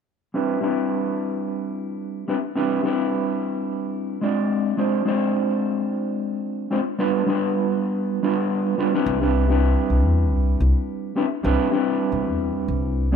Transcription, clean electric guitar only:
0.34 G3 C4 D4 E4 B4
0.61 G3 C4 D4 E4 B4
2.28 G3 C4 D4 E4 B4
2.55 G3 C4 D4 E4 B4
2.83 G3 C4 D4 E4 B4
4.21 G#3 C4 D4 F4 D5
4.77 G#3 C4 D4 F4 C5
5.05 G#3 C4 D4 F4 C5
6.71 G#3 C4 D4 F4 C5
6.98 G3 B3 D4 F4 B4
7.26 G3 B3 D4 F4 B4
8.23 G3 B3 D4 F4 B4
8.78 G3 B3 D4 F4 B4
8.94 G3 C4 D4 E4 B4
9.21 G3 C4 D4 E4 B4
9.48 G3 C4 D4 E4 B4
11.16 G3 C4 D4 E4 B4
11.43 G3 C4 D4 E4 B4
11.71 G3 C4 D4 E4 B4
13.12 G#3 C4 D4

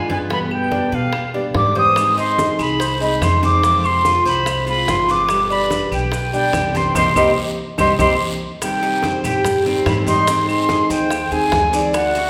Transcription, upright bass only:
Already playing: G2
0.93 B2
1.55 G#2
2.59 C2
3.21 F2
4.25 C2
4.87 G1
5.92 B1
6.53 C2
6.95 C2
7.16 C2
7.79 C2
7.99 C2
9.24 G2
9.86 G#2
10.90 D#2
11.31 D#2
11.52 D2

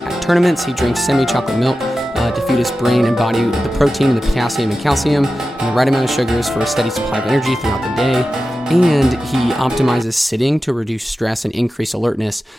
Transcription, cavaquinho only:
5.58 D4 A4 C5 F5
5.92 D4 A4 C5 F5
6.08 D4 A4 C5 F5
6.45 A4 C5 F5
6.61 D4 A4 C5 F5
6.76 A4 C5 F5
6.95 D4 A4 C5 F5
7.13 A4 C5 F5
7.45 D4 A4 C5 F5
7.82 A4 C5 F5
7.97 D4 A4 C5 F5
8.13 A4 C5 F5
8.32 F4 A4 B4 D5
8.66 F4 A4 B4 D5
8.82 F4 A4 B4 D5
9.19 A4 B4 D5
9.34 F4 A4 B4 D5
9.50 A4 B4 D5
9.70 E4 G#4 B4 D5
9.88 G#4 B4 D5

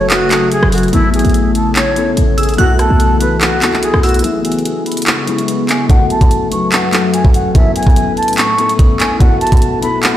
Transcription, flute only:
0.10 F#4
0.52 G#4
0.73 F#4
0.93 E4
1.14 G#4
1.55 A4
1.75 C#5
2.38 G#4
2.58 F#4
2.79 A4
3.21 B4
3.41 F#4
3.83 G#4
4.03 F#4
4.24 E5
4.45 G#5
4.86 B5
5.07 C#6
5.68 G#5
5.89 F#5
6.11 A5
6.51 C#6
6.72 F#5
7.14 G#5
7.35 F#5
7.55 E5
7.76 G#5
8.17 A5
8.37 C#6
9.00 G#5
9.20 F#5
9.41 A5
9.83 B5
10.03 F#5

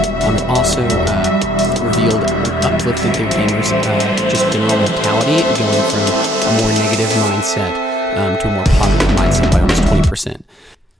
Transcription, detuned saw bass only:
Already playing: E1
0.38 E1
0.90 E1
1.42 E1
1.59 E1
1.93 E1
2.28 E1
2.88 D#1
3.14 A1
3.66 A1
4.17 A1
4.35 A1
4.69 A1
5.04 A1
5.90 A1
6.42 A1
6.93 A1
7.11 A1
8.66 E1
8.83 G1
9.35 E1

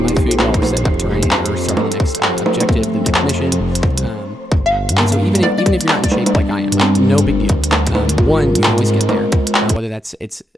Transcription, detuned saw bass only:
Already playing: D#1
0.16 A#1
0.85 F1
1.23 F2
1.69 F2
3.06 F2
3.52 F2
3.60 F1
3.83 C2
4.52 G1
4.89 G2
5.35 G2
6.72 G2
7.18 G2
7.26 G1
7.49 D2
8.18 G#1
8.55 G#2
9.01 G#2

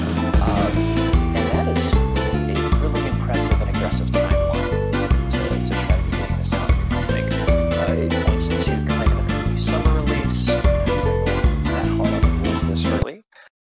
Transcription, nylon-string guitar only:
0.76 E4
1.15 G4
1.38 G4
1.54 G4
1.95 A4
2.17 A4
2.34 F4
4.15 D5
4.32 D5
4.54 B4
4.72 A4
4.94 G4
5.12 F4
5.33 F4
7.09 C5
7.47 D5
7.88 C5
8.28 A4
8.68 G4
8.90 F4
10.48 D5
10.64 D5
10.88 B4
11.05 A4
11.29 G4
11.45 F4
11.68 E4

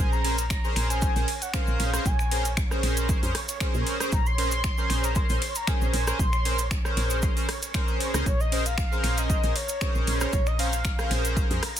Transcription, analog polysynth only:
Already playing: C#4 G#4 A#4 C5
0.24 C#4 G#4 A#4 C5
0.64 C#4 G#4 A#4 C5
1.16 C#4 G#4 A#4 C5
1.53 C#4 G#4 A#4 C5
1.93 C#4 G#4 A#4 C5
2.31 C#4 G#4 A#4 C5
2.71 C#4 G#4 A#4 C5
3.22 C#4 G#4 A#4 C5
3.60 C#4 G#4 A#4 C5
4.00 C#4 G#4 A#4 C5
4.38 C#4 G#4 A#4 C5
4.78 C#4 G#4 A#4 C5
5.29 C#4 G#4 A#4 C5
5.67 C#4 G#4 A#4 C5
6.07 C#4 G#4 A#4 C5
6.45 C#4 G#4 A#4 C5
6.85 C#4 G#4 A#4 C5
7.36 C#4 G#4 A#4 C5
7.74 C#4 G#4 A#4 C5
8.14 C#4 G#4 A#4 C5
8.52 C#4 G#4 A#4 C5
8.91 C#4 G#4 A#4 C5
9.43 C#4 G#4 A#4 C5
9.81 C#4 G#4 A#4 C5
10.21 C#4 G#4 A#4 C5
10.59 C#4 G#4 A#4 C5
10.98 C#4 G#4 A#4 C5
11.50 C#4 G#4 A#4 C5

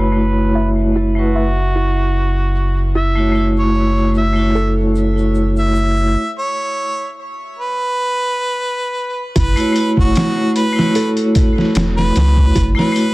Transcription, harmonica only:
0.00 B4
1.19 F#4
2.96 E5
3.59 C#5
4.18 E5
5.59 E5
6.39 C#5
7.59 B4
9.37 B4
9.99 F#4
10.56 B4
11.98 B4
12.78 B4

